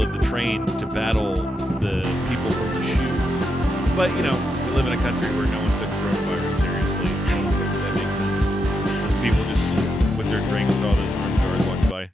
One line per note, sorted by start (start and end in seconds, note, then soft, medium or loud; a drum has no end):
0.00 0.20 G1 medium
0.00 0.23 G4 medium
0.22 0.64 C2 medium
0.22 1.78 E4 medium
0.22 kick loud
0.22 closed hi-hat medium
0.44 closed hi-hat medium
0.67 0.89 C2 medium
0.67 snare loud
0.67 closed hi-hat medium
0.90 1.11 C2 medium
0.90 closed hi-hat medium
1.13 1.34 C2 medium
1.13 kick loud
1.13 closed hi-hat medium
1.35 1.57 C2 medium
1.35 kick medium
1.35 closed hi-hat medium
1.57 1.80 C2 medium
1.57 snare soft
1.70 high tom soft
1.81 2.02 F1 medium
1.81 mid tom medium
1.93 floor tom medium
2.03 2.25 F1 medium
2.03 2.26 F2 medium
2.03 2.26 C3 medium
2.03 2.26 F3 medium
2.03 closed hi-hat medium
2.26 2.47 F1 medium
2.26 2.49 F2 medium
2.26 2.49 C3 medium
2.26 2.50 F3 medium
2.26 closed hi-hat medium
2.48 2.70 F1 medium
2.48 2.72 F2 medium
2.48 2.72 C3 medium
2.48 2.73 F3 medium
2.48 snare loud
2.48 closed hi-hat medium
2.52 2.93 A4 medium
2.72 2.93 C2 medium
2.72 2.95 F2 medium
2.72 2.96 C3 medium
2.72 2.96 F3 medium
2.72 closed hi-hat medium
2.95 3.16 F1 medium
2.95 3.19 F2 medium
2.95 3.19 C3 medium
2.95 3.19 F3 medium
2.95 3.44 G4 medium
2.95 kick loud
2.95 closed hi-hat medium
3.18 3.39 F1 medium
3.18 3.40 F2 medium
3.18 3.41 C3 medium
3.18 3.41 F3 medium
3.18 kick medium
3.18 closed hi-hat medium
3.39 3.61 F1 medium
3.39 3.63 F2 medium
3.39 3.63 C3 medium
3.39 3.64 F3 medium
3.39 3.62 F4 medium
3.39 snare medium
3.39 closed hi-hat medium
3.63 3.84 C2 medium
3.63 3.85 F2 medium
3.63 3.86 C3 medium
3.63 3.86 F3 medium
3.63 3.85 D4 medium
3.63 kick medium
3.63 closed hi-hat medium
3.86 4.28 F1 medium
3.86 4.08 F2 medium
3.86 4.08 C3 medium
3.86 4.09 F3 medium
3.86 5.19 D4 medium
3.86 kick medium
3.86 closed hi-hat medium
4.09 4.30 F2 medium
4.09 4.31 C3 medium
4.09 4.32 F3 medium
4.09 closed hi-hat medium
4.31 4.52 F1 medium
4.31 4.54 F2 medium
4.31 4.54 C3 medium
4.31 4.55 F3 medium
4.31 snare loud
4.31 closed hi-hat medium
4.55 4.76 F1 medium
4.55 4.76 F2 medium
4.55 4.77 C3 medium
4.55 4.77 F3 medium
4.55 closed hi-hat medium
4.77 4.98 F1 medium
4.77 4.98 F2 medium
4.77 4.99 C3 medium
4.77 4.99 F3 medium
4.77 kick loud
4.77 closed hi-hat medium
4.99 5.21 F1 medium
4.99 5.21 F2 medium
4.99 5.21 C3 medium
4.99 5.22 F3 medium
4.99 kick medium
4.99 closed hi-hat medium
5.22 5.43 F1 medium
5.22 5.44 F2 medium
5.22 5.44 C3 medium
5.22 5.44 F3 loud
5.22 snare medium
5.22 closed hi-hat medium
5.45 5.67 A1 medium
5.45 5.67 F2 medium
5.45 5.67 C3 medium
5.45 5.67 F3 loud
5.45 kick medium
5.45 closed hi-hat medium
5.56 snare soft
5.68 5.89 G1 medium
5.68 5.90 G2 medium
5.68 5.89 D3 medium
5.68 5.90 G3 loud
5.68 kick loud
5.68 closed hi-hat medium
5.90 6.12 G1 medium
5.90 6.13 G2 medium
5.90 6.12 D3 medium
5.90 6.13 G3 medium
5.90 closed hi-hat medium
6.12 6.35 G1 medium
6.12 6.37 G2 medium
6.12 6.36 D3 medium
6.12 6.38 G3 loud
6.12 6.57 A4 loud
6.12 snare loud
6.12 closed hi-hat medium
6.36 6.58 D1 medium
6.36 6.59 G2 medium
6.36 6.59 D3 medium
6.36 6.59 G3 medium
6.36 closed hi-hat medium
6.57 6.80 G1 medium
6.57 6.82 G2 medium
6.57 6.83 D3 medium
6.57 6.83 G3 loud
6.57 7.02 G4 medium
6.57 kick loud
6.57 closed hi-hat medium
6.81 7.03 G1 medium
6.81 7.04 G2 medium
6.81 7.05 D3 medium
6.81 7.05 G3 medium
6.81 kick medium
6.81 closed hi-hat medium
7.04 7.26 G1 medium
7.04 7.27 G2 medium
7.04 7.28 D3 medium
7.04 7.28 G3 medium
7.04 snare loud
7.04 closed hi-hat medium
7.28 7.49 D1 medium
7.28 7.51 G2 medium
7.28 7.51 D3 medium
7.28 7.51 G3 medium
7.28 7.52 F4 medium
7.28 kick medium
7.28 closed hi-hat medium
7.50 7.93 G1 medium
7.50 7.72 G2 medium
7.50 7.72 D3 medium
7.50 7.73 G3 loud
7.50 9.07 G4 loud
7.50 kick medium
7.50 closed hi-hat medium
7.72 7.94 G2 medium
7.72 7.94 D3 medium
7.72 7.95 G3 medium
7.72 closed hi-hat medium
7.95 8.17 G1 medium
7.95 8.17 G2 medium
7.95 8.18 D3 medium
7.95 8.18 G3 loud
7.95 snare loud
7.95 closed hi-hat medium
8.18 8.39 G1 medium
8.18 8.41 G2 medium
8.18 8.41 D3 medium
8.18 8.41 G3 medium
8.18 closed hi-hat medium
8.41 8.63 G1 medium
8.41 8.63 G2 medium
8.41 8.64 D3 medium
8.41 8.64 G3 loud
8.41 kick loud
8.41 closed hi-hat medium
8.63 8.85 G1 medium
8.63 8.85 G2 medium
8.63 8.86 D3 medium
8.63 8.87 G3 medium
8.63 kick medium
8.63 closed hi-hat medium
8.75 snare soft
8.86 9.08 G1 medium
8.86 9.09 G2 medium
8.86 9.09 D3 medium
8.86 9.10 G3 medium
8.86 snare medium
8.86 closed hi-hat medium
9.09 9.31 B1 medium
9.09 9.32 G2 medium
9.09 9.32 D3 medium
9.09 9.32 G3 medium
9.09 kick medium
9.09 closed hi-hat medium
9.32 9.54 D1 medium
9.32 9.55 D2 loud
9.32 9.55 A2 loud
9.32 9.55 D3 loud
9.32 kick loud
9.32 crash loud
9.55 9.98 F1 medium
9.55 10.00 F2 medium
9.55 10.01 C3 medium
9.55 10.02 F3 loud
9.55 10.01 C4 medium
9.55 10.01 F4 medium
9.55 9.99 F5 medium
9.55 kick medium
9.55 open hi-hat medium
9.78 snare loud
9.78 open hi-hat medium
10.00 10.22 D1 medium
10.00 10.19 D2 medium
10.00 10.20 A2 medium
10.00 10.46 D4 medium
10.00 10.46 A4 medium
10.00 10.46 F5 medium
10.00 kick loud
10.00 crash medium
10.22 10.44 G1 loud
10.22 10.46 G2 loud
10.22 10.46 D3 loud
10.22 10.47 G3 medium
10.46 10.88 C2 loud
10.46 10.92 C3 medium
10.46 10.92 G3 loud
10.46 10.91 C4 medium
10.46 10.92 C4 medium
10.46 10.91 G4 medium
10.46 10.91 G5 medium
10.46 open hi-hat medium
10.69 snare loud
10.69 open hi-hat medium
10.90 11.13 D1 medium
10.90 11.13 D2 loud
10.90 11.14 A2 loud
10.90 11.14 D3 loud
10.90 11.36 D4 medium
10.90 11.36 A4 medium
10.90 11.34 F5 medium
10.90 kick loud
10.90 open hi-hat medium
11.14 11.36 D1 medium
11.14 11.37 D2 loud
11.14 11.37 A2 loud
11.14 11.37 D3 loud
11.14 open hi-hat medium
11.35 11.80 F1 medium
11.35 11.82 F2 medium
11.35 11.82 C3 loud
11.35 11.83 F3 loud
11.35 11.81 C4 medium
11.35 11.82 F4 medium
11.35 11.81 F5 medium
11.35 kick medium
11.35 open hi-hat medium
11.60 snare loud
11.60 open hi-hat medium
11.82 11.91 D1 medium
11.82 11.91 D2 medium
11.82 11.91 A2 medium
11.82 11.91 D4 medium
11.82 11.91 A4 medium
11.82 11.91 F5 medium
11.82 kick loud
11.82 crash medium